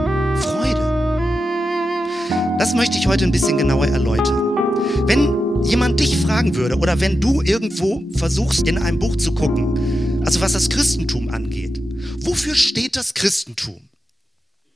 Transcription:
X:1
M:4/4
L:1/16
Q:"Swing 16ths" 1/4=76
K:Bbdor
V:1 name="Tenor saxophone"
G2 E4 F8 z2 | z16 | z16 | z16 |]
V:2 name="Tine electric piano"
[G,B,CEF]12 [F,,_G,=A,CE_g]4 | z2 [A,F]4 [CA]2 [B,G]3 [A,F]4- [A,F]- | [A,F]12 z4 | [A,CDEF]16 |]
V:3 name="Tine electric piano"
z16 | [A,CD]16 | [F,G,D]2 z8 z2 [_G,B,CF]2 z2 | z16 |]
V:4 name="Fingered electric bass" clef=bass
C,,2 z B,,,4 z8 z | B,,,2 z C,,4 z3 C,,2 z B,,, D,,2 | E,,2 z D,,4 z3 C,,2 A,,, A,,, A,,,2 | B,,,16 |]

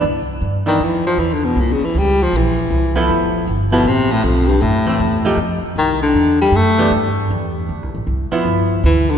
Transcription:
X:1
M:4/4
L:1/8
Q:"Swing" 1/4=157
K:C
V:1 name="Hollow-body jazz guitar"
z3 [E,B,D] z4 | z6 z [F,B,EA]- | [F,B,EA]2 z [F,B,EA] z4 | z [E,A,C] z [F,A,_EG] z4 |
z3 [E,B,DG] z4 | z3 [F,B,E]3 z2 |]
V:2 name="Baritone saxophone" clef=bass
z3 _E, =E, F, (3E, D, B,, | (3_B,, _D, E, G, F, E,4 | z3 B,, C, A,, F,, G,, | A,,4 z2 _E, D,- |
D, G, A,2 z4 | z6 E, D, |]
V:3 name="Upright bass" clef=bass
C,,2 G,,2 F,,2 E,,2 | C,, z _D,,2 _B,,,2 C,,2 | F,,,2 G,,,2 A,,,2 B,,,2 | ^F,,2 E,,2 =F,, z C,,2 |
E,,2 ^F,,2 G,,2 E,,2 | (3D,, C,, A,,, C,, z G,,,2 D,,2 |]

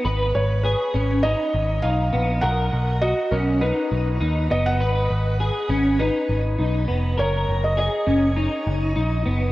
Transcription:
X:1
M:4/4
L:1/16
Q:1/4=101
K:G#dor
V:1 name="Felt piano"
z2 c2 B4 d4 e4 | f4 d2 A2 B6 d f- | f8 B8 | c3 d d8 z4 |]
V:2 name="Clean electric guitar"
B4 G2 C2 D4 D2 B,2 | A4 F2 C2 D4 D2 B,2 | B4 G2 C2 D4 D2 B,2 | A4 G2 C2 D4 D2 B,2 |]
V:3 name="Picked electric bass" clef=bass
G,,,2 G,,,3 z G,,,3 z G,,,2 B,,,2 A,,,2 | B,,,2 B,,,3 z B,,,3 z B,,,2 D,,2 F,,,2 | G,,,2 G,,,3 z G,,,3 z G,,,2 B,,,2 E,,,2 | F,,,2 F,,,3 z F,,,3 z F,,,2 A,,,2 F,,,2 |]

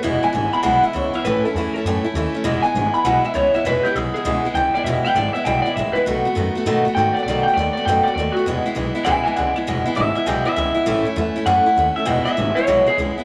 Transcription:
X:1
M:4/4
L:1/8
Q:"Swing" 1/4=199
K:E
V:1 name="Clean electric guitar"
z g2 b f e c e | B A G A2 z3 | z g2 b f e c e | B =G ^G G2 z =g =d |
e =g =d e g d e B | z6 =g =d | =d =g d d g d d F | z4 [eg] [eg] [=df] g |
z2 e e =g e e2- | e2 z2 f3 e | f e2 c2 G z2 |]
V:2 name="Steel-string acoustic guitar"
[E,,B,,E,G,B,E] [E,G,B,E] [E,G,B,E] [E,G,B,E] [E,,B,,E,G,B,E] [E,G,B,E] [E,G,B,E] [E,G,B,E] | [A,,E,A,CE] [A,CE] [E,A,CE] [A,CE] [A,,E,A,CE] [A,CE] [E,A,CE] [A,CE] | [E,,B,,E,G,B,E] [E,G,B,E] [E,G,B,E] [E,G,B,E] [E,,B,,E,G,B,E] [E,G,B,E] [E,G,B,E] [E,G,B,E] | [E,,B,,E,G,B,E] [E,G,B,E] [E,G,B,E] [E,G,B,E] [E,,B,,E,G,B,E] [E,G,B,E] [E,G,B,E] [E,G,B,E] |
[E,,B,,E,G,B,E] [E,G,B,E] [E,G,B,E] [E,G,B,E] [E,,B,,E,G,B,E] [E,G,B,E] [E,G,B,E] [E,G,B,E] | [B,,D,A,B,F] [A,B,F] [D,A,B,F] [A,B,F] [B,,D,A,B,F] [A,B,F] [D,A,B,F] [A,B,F] | [B,,D,A,B,F] [A,B,F] [D,A,B,F] [A,B,F] [B,,D,A,B,F] [A,B,F] [D,A,B,F] [A,B,F] | [E,,B,,E,G,B,E] [E,G,B,E] [E,G,B,E] [E,G,B,E] [E,,B,,E,G,B,E] [E,G,B,E] [E,G,B,E] [E,G,B,E] |
[E,,B,,E,G,B,E] [E,G,B,E] [E,G,B,E] [E,G,B,E] [E,,B,,E,G,B,E] [E,G,B,E] [E,G,B,E] [E,G,B,E] | [A,,E,A,CE] [A,CE] [E,A,CE] [A,CE] [A,,E,A,CE] [A,CE] [E,A,CE] [A,CE] | [E,,B,,E,G,B,E] [E,G,B,E] [E,G,B,E] [E,G,B,E] [E,,B,,E,G,B,E] [E,G,B,E] [E,G,B,E] [E,G,B,E] |]
V:3 name="Upright bass" clef=bass
E,,, z G,,, z B,,, z C,, z | A,,, z E,, z F,, z D,, z | E,,, z G,,, z B,,, z C,, z | E,,, z B,,, z C,, z C,, z |
E,,, z G,,, z B,,, z A,,, z | B,,, z F,, z A,, z G,, z | B,,, z D,, z F,, z D,, z | E,,, z B,,, z C,, z C,, z |
E,,, z G,,, z B,,, z C,, z | A,,, z E,, z F,, z D,, z | E,,, z G,,, z B,,, z C,, z |]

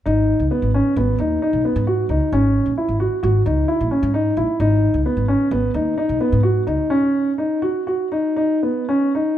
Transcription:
X:1
M:5/4
L:1/16
Q:1/4=132
K:G#m
V:1 name="Grand piano"
D4 B,2 C2 B,2 D2 D2 B,2 F2 D2 | C4 E2 F2 F2 D2 E2 C2 D2 E2 | D4 B,2 C2 B,2 D2 D2 B,2 F2 D2 | C4 D2 F2 F2 D2 D2 B,2 C2 D2 |]
V:2 name="Upright bass" clef=bass
G,,,3 C,, z G,,,2 z G,,,2 D,,2 z B,,, z G,,3 C,, z | G,,,3 A,,, z G,,,2 z G,,,2 C,,2 z A,,, z G,,3 A,,, z | G,,,3 C,, z G,,,2 z G,,,2 D,,2 z B,,, z G,,3 C,, z | z16 z4 |]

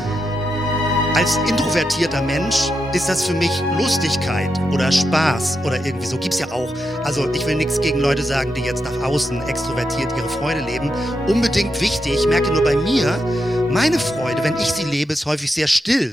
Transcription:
X:1
M:3/4
L:1/16
Q:1/4=62
K:B
V:1 name="Violin section"
b6 a2 g4 | g4 f6 z2 | d8 d4 | f8 f2 e2 |
d4 d4 d2 e2 |]
V:2 name="Violin section"
[Gd]8 [Gc]4 | [Ac]4 A2 G2 F2 A2 | [Bd]8 [Bd]4 | [Ac]8 [Ac]4 |
B4 B4 B4 |]
V:3 name="Viola section"
[B,D]8 [CE]4 | [CF]4 [CF]6 C2 | D2 E F G4 F4 | E6 D B, C2 z2 |
G4 F4 E4 |]
V:4 name="Cello section" clef=bass
G,,8 C,4 | F,,12 | B,,12 | B,,12 |
B,,4 A,,4 G,,4 |]
V:5 name="Double bass section" clef=bass
G,,,8 C,,4 | F,,,12 | B,,,12 | B,,,12 |
B,,,4 A,,,4 G,,,4 |]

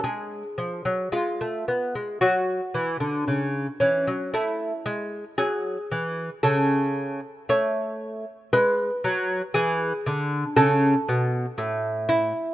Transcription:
X:1
M:4/4
L:1/16
Q:1/4=57
K:A
V:1 name="Lute"
_A4 =F4 ^F6 C2 | E4 G4 A4 c4 | B4 G4 A6 E2 |]
V:2 name="Lute" clef=bass
_A,2 =F, ^F, A, =A, _C _A, F,2 E, D, ^C,2 E, F, | A,2 G,2 F,2 E,2 C,4 A,4 | G,2 F,2 E,2 D,2 C,2 B,,2 A,,4 |]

